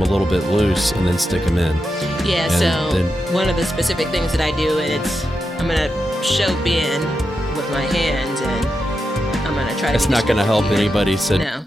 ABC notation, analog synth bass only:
X:1
M:4/4
L:1/16
Q:1/4=84
K:Gm
V:1 name="Analog synth bass" clef=bass
D,, D,, z D,, A,,, A,,, z A,,, D,, D,, z D,, D,, D,, z D,, | F,,, F,,, z F,,, F,,, E,,, z F,,, C,, C,, z A,,, F,,, F,,, z F,,, | G,,, G,,, z G,,, D,, D,, z D,, G,,, G,,, z G,,, G,,, G,,, z G,,, | G,,, G,,, z G,,, G,,, F,,, z G,,, D,, D,, z G,,, G,,, G,,, z G,,, |]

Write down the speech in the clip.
a little bit loose, and then stick them in. Yeah, And so then- one of the specific things that I do, and it's I'm gonna show Ben with my hands, and I'm gonna try to. It's not going to help here. anybody. So No.